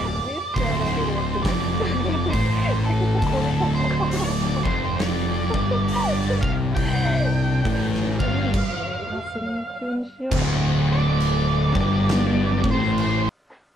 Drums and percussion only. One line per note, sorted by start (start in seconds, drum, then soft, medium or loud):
0.56 kick medium
0.56 open hi-hat medium
0.85 snare soft
1.45 kick loud
1.45 snare loud
1.45 open hi-hat medium
2.33 kick loud
2.33 open hi-hat medium
3.22 kick loud
3.22 open hi-hat medium
4.11 open hi-hat medium
4.39 snare soft
4.66 kick loud
4.99 snare loud
4.99 open hi-hat medium
5.54 kick loud
5.88 open hi-hat medium
6.43 kick loud
6.77 kick loud
6.77 open hi-hat medium
7.65 kick medium
7.65 open hi-hat medium
7.94 snare soft
8.20 kick loud
8.54 kick loud
8.54 crash loud
10.31 kick loud
10.31 crash loud
10.31 crash medium
11.20 crash medium
11.75 kick loud
12.09 snare loud
12.09 crash medium
12.64 kick loud
12.98 crash medium